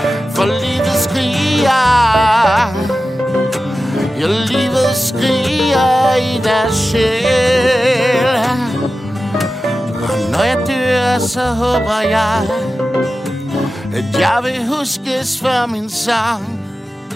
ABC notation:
X:1
M:4/4
L:1/16
Q:1/4=100
K:Gdor
V:1 name="Steel pan"
d z2 c z d d z6 z e z | d z2 c z c c z6 z _d z | d z2 c z B B z d z2 B A3 z | d z2 c z c c z6 z _e z |
d z2 c z d d z6 z e z | d z2 c z c c z6 z _d z |]
V:2 name="Tonewheel organ"
z2 [B,DFBd]2 z2 [B,DFBd]2 z2 [B,DGAB]2 z2 [B,DGAB]2 | z2 [G,CFGc]2 z2 [G,CFGc]2 z2 [_A,_D_EF_A]2 z2 [A,DEFA]2 | z2 [F,B,DFB]2 z2 [F,B,DFB]2 z2 [A,B,DGA]2 z2 [A,B,DGB]2 | z2 [G,CFGc]2 z2 [G,CFGc]2 z2 [_D_EF_A_d]2 z2 [DEFAd]2 |
z2 [B,DFBd]2 z2 [B,DFBd]2 z2 [B,DGAB]2 z2 [B,DGAB]2 | z2 [G,CFGc]2 z2 [G,CFGA]2 z2 [_D_EF_A_d]2 z2 [DEFAB]2 |]
V:3 name="Tonewheel organ" clef=bass
B,,4 F,,4 G,,4 D,,4 | F,,4 C,4 _D,4 _A,,4 | B,,4 F,,4 G,,4 D,,4 | F,,4 C,4 _D,4 _A,,4 |
B,,4 F,,4 G,,4 D,,4 | F,,4 C,4 _D,4 _A,,4 |]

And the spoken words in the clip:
for livet skriger. Ja, livet skriger i deres sjæl. Og når jeg dør, så håber jeg At jeg vil huskes for min sang.